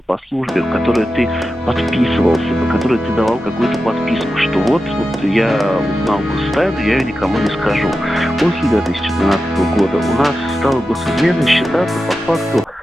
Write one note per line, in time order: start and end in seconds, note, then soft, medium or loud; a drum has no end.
0.48 4.17 E2 medium
0.48 4.17 B2 medium
0.48 1.73 E3 medium
0.48 1.74 G#3 medium
0.48 7.89 G#3 medium
0.48 1.74 B3 medium
0.48 2.33 E4 medium
0.48 1.75 E4 medium
0.48 4.17 B4 medium
0.48 kick loud
0.95 kick loud
1.19 open hi-hat medium
1.42 kick loud
1.65 open hi-hat loud
1.76 2.31 E3 medium
1.76 2.32 G#3 medium
1.76 2.32 B3 medium
1.76 2.33 E4 medium
1.88 kick loud
2.34 3.59 E3 medium
2.34 3.60 G#3 medium
2.34 3.60 B3 medium
2.34 3.61 E4 medium
2.34 7.89 D#5 medium
2.34 kick loud
2.58 open hi-hat loud
2.81 kick loud
3.05 open hi-hat medium
3.28 kick loud
3.51 open hi-hat loud
3.62 4.17 E3 medium
3.62 4.18 G#3 medium
3.62 4.18 B3 medium
3.62 4.19 E4 loud
3.74 kick loud
4.20 7.89 C#2 medium
4.20 7.89 C#3 medium
4.20 5.45 D#3 medium
4.20 5.46 G#3 medium
4.20 5.46 C#4 medium
4.20 5.47 D#4 medium
4.20 11.61 G#4 medium
4.20 kick loud
4.44 open hi-hat loud
4.67 kick loud
4.91 open hi-hat medium
5.14 kick loud
5.37 open hi-hat loud
5.48 6.04 D#3 medium
5.48 6.04 G#3 medium
5.48 6.04 C#4 medium
5.48 6.05 D#4 medium
5.60 kick loud
5.84 open hi-hat medium
6.06 7.31 D#3 medium
6.06 7.32 G#3 medium
6.06 7.32 C#4 medium
6.06 7.33 D#4 medium
6.06 kick loud
6.30 open hi-hat loud
6.53 kick loud
6.77 open hi-hat medium
7.00 kick loud
7.23 open hi-hat loud
7.34 7.90 D#3 medium
7.34 7.90 G#3 medium
7.34 7.90 C#4 medium
7.34 7.91 D#4 medium
7.46 kick loud
7.70 open hi-hat medium
7.92 11.61 E2 medium
7.92 9.18 E3 medium
7.92 12.64 E3 medium
7.92 9.18 G#3 medium
7.92 11.61 B3 medium
7.92 9.18 B3 medium
7.92 9.19 E4 medium
7.92 11.61 B4 medium
7.92 kick loud
8.16 open hi-hat loud
8.39 kick loud
8.39 clap loud
8.63 open hi-hat medium
8.86 kick loud
8.98 clap soft
9.09 open hi-hat medium
9.20 9.76 E3 medium
9.20 9.76 G#3 medium
9.20 9.76 B3 medium
9.20 9.77 E4 medium
9.32 kick loud
9.32 clap loud
9.56 open hi-hat medium
9.78 11.04 E3 medium
9.78 11.04 G#3 medium
9.78 11.04 B3 medium
9.78 11.05 E4 medium
9.78 kick loud
10.02 open hi-hat loud
10.26 kick loud
10.26 clap loud
10.49 open hi-hat medium
10.72 kick loud
10.95 open hi-hat medium
11.06 11.62 E3 medium
11.06 11.62 G#3 medium
11.06 11.62 B3 medium
11.06 11.63 E4 loud
11.06 clap soft
11.19 kick loud
11.19 clap loud
11.42 open hi-hat medium
11.64 12.64 A2 medium
11.64 12.64 E3 medium
11.64 12.64 A3 medium
11.64 12.64 C#4 medium
11.64 12.64 E4 medium
11.64 12.64 A4 medium
11.64 12.64 E5 medium
11.64 kick loud
11.88 open hi-hat medium
12.12 kick loud
12.12 clap loud
12.35 open hi-hat medium
12.58 kick loud